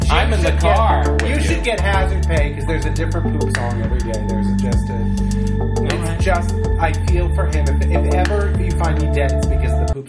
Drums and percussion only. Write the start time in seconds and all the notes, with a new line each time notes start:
0.01 kick, closed hi-hat
0.47 closed hi-hat
0.60 closed hi-hat
0.76 closed hi-hat
1.05 closed hi-hat
1.19 finger snap, closed hi-hat
1.35 closed hi-hat
1.49 kick
1.64 closed hi-hat
1.78 closed hi-hat
1.93 kick, closed hi-hat
2.23 closed hi-hat
2.37 kick, closed hi-hat
2.82 closed hi-hat
2.96 closed hi-hat
3.12 closed hi-hat
3.41 closed hi-hat
3.55 finger snap, closed hi-hat
3.70 closed hi-hat
3.84 kick
4.00 closed hi-hat
4.14 closed hi-hat
4.29 closed hi-hat
4.59 closed hi-hat
4.72 kick, closed hi-hat
5.17 closed hi-hat
5.31 closed hi-hat
5.47 closed hi-hat
5.76 closed hi-hat
5.90 finger snap, closed hi-hat
6.06 closed hi-hat
6.19 kick
6.35 closed hi-hat
6.49 closed hi-hat
6.64 kick, closed hi-hat
6.94 closed hi-hat
7.08 kick, closed hi-hat
7.53 closed hi-hat
7.67 closed hi-hat
7.82 closed hi-hat
8.11 closed hi-hat
8.25 finger snap, closed hi-hat
8.41 closed hi-hat
8.55 kick
8.70 closed hi-hat
8.84 closed hi-hat
9.00 closed hi-hat
9.29 closed hi-hat
9.43 kick, closed hi-hat
9.88 closed hi-hat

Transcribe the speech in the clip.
Jim I'm in the should car get, with you. you. should get hazard pay because there's a different poop song every day. There's a, just a. All it's right. just. I feel for him. If, if ever you find me dead, it's because the poop